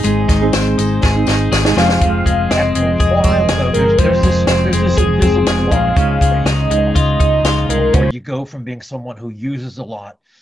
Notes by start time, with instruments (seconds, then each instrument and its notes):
Already playing: clean electric guitar C4 D#4 G#4
0.03 fingered electric bass G#1, steel-string acoustic guitar G#3 C4 D#4 G#4, closed hi-hat, tambourine
0.28 fingered electric bass G#1, clean electric guitar D#4, kick, snare, closed hi-hat
0.41 steel-string acoustic guitar G#2 D#3 G#3 C4 D#4 G#4
0.53 fingered electric bass G#1, clean electric guitar C4, snare, closed hi-hat, tambourine
0.78 fingered electric bass G#1, steel-string acoustic guitar G#3 C4 D#4 G#4, closed hi-hat, tambourine
1.03 fingered electric bass G#1, clean electric guitar G#4, kick, snare
1.15 steel-string acoustic guitar G#3 C4 D#4 G#4
1.27 fingered electric bass G#1, clean electric guitar D#4, snare, tambourine
1.52 fingered electric bass G#1, clean electric guitar G#4, snare, tambourine
1.64 steel-string acoustic guitar G#3 C4 D#4 G#4, snare
1.76 fingered electric bass F1, steel-string acoustic guitar F2 C3 D#3 G#3 C4 G#4, clean electric guitar F3, soft synth lead F5, snare, tambourine
1.89 snare
2.01 fingered electric bass F1, steel-string acoustic guitar F2 C3 D#3 G#3 C4 F4, kick, closed hi-hat
2.25 fingered electric bass F1, steel-string acoustic guitar D#3 G#3 C4, kick, closed hi-hat
2.50 fingered electric bass F1, clean electric guitar C4, soft synth lead D#5, snare, closed hi-hat
2.74 fingered electric bass F1, steel-string acoustic guitar D#3 G#3 C4 F4, closed hi-hat
2.99 fingered electric bass F1, clean electric guitar G#4, soft synth lead D#5, kick, closed hi-hat
3.23 fingered electric bass F1, steel-string acoustic guitar D#3 G#3 C4 F4, kick, closed hi-hat
3.48 fingered electric bass F1, steel-string acoustic guitar D#3 G#3 C4 F4, clean electric guitar G#4, snare, closed hi-hat
3.72 fingered electric bass G1, steel-string acoustic guitar D#3 G#3 C4 F4, soft synth lead A#4, closed hi-hat
3.97 fingered electric bass F1, steel-string acoustic guitar F2 C3 D#3 G#3 C4 F4, soft synth lead C5, kick, closed hi-hat
4.21 fingered electric bass F1, steel-string acoustic guitar D#3 G#3 C4, kick, closed hi-hat
4.47 fingered electric bass F1, clean electric guitar C4, soft synth lead C5, snare, closed hi-hat
4.72 fingered electric bass F1, steel-string acoustic guitar D#3 G#3 C4 F4, closed hi-hat
4.97 fingered electric bass F1, clean electric guitar G#4, soft synth lead G#4, kick, closed hi-hat
5.21 fingered electric bass F1, steel-string acoustic guitar D#3 G#3 C4 F4, soft synth lead G#4, kick, closed hi-hat
5.46 fingered electric bass F1, steel-string acoustic guitar D#3 G#3 C4 F4, clean electric guitar G#4, snare, closed hi-hat
5.71 fingered electric bass A#1, steel-string acoustic guitar D#3 G#3 C4 F4, soft synth lead F5, kick, closed hi-hat
5.96 fingered electric bass C#2, steel-string acoustic guitar C#3 F3 G#3 D#4 F4, kick, closed hi-hat
6.21 fingered electric bass C#2, steel-string acoustic guitar F3 G#3 D#4 F4, kick, closed hi-hat
6.45 fingered electric bass C#2, clean electric guitar D#4, soft synth lead D#5, snare, closed hi-hat
6.70 fingered electric bass C#2, steel-string acoustic guitar F3 G#3 D#4 F4, closed hi-hat
6.95 fingered electric bass C#2, clean electric guitar F4, soft synth lead D#5, kick, closed hi-hat
7.19 fingered electric bass C#2, steel-string acoustic guitar F3 G#3 D#4 F4, kick, closed hi-hat
7.43 fingered electric bass C#2, steel-string acoustic guitar F3 G#3 D#4 F4, snare, closed hi-hat
7.68 fingered electric bass C2, steel-string acoustic guitar F3 G#3 D#4 F4, soft synth lead A#4, closed hi-hat
7.93 fingered electric bass C#2, steel-string acoustic guitar C#3 F3 G#3 D#4 F4, soft synth lead C5, kick, closed hi-hat